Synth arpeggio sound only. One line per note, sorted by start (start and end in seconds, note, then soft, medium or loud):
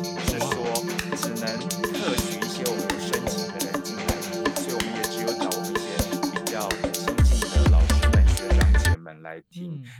0.28 0.32 D4 medium
0.41 0.46 D4 loud
1.12 1.16 D4 medium
1.23 1.29 D4 loud
1.94 1.98 D4 medium
2.08 2.12 D4 loud
2.79 2.82 D4 medium
2.90 2.96 D4 medium
3.61 3.65 D4 medium
3.74 3.79 D4 loud
4.46 4.49 D4 medium
4.56 4.62 D4 loud
5.28 5.32 D4 medium
5.41 5.46 D4 loud
6.12 6.16 D4 medium
6.23 6.29 D4 loud
6.47 6.51 D4 medium
6.71 6.73 F4 medium
6.84 6.87 D4 medium
7.08 7.11 D4 loud
7.18 7.24 D4 loud
7.90 7.94 D4 medium
8.03 8.08 D4 loud
8.74 8.78 D4 medium
8.85 8.91 D4 loud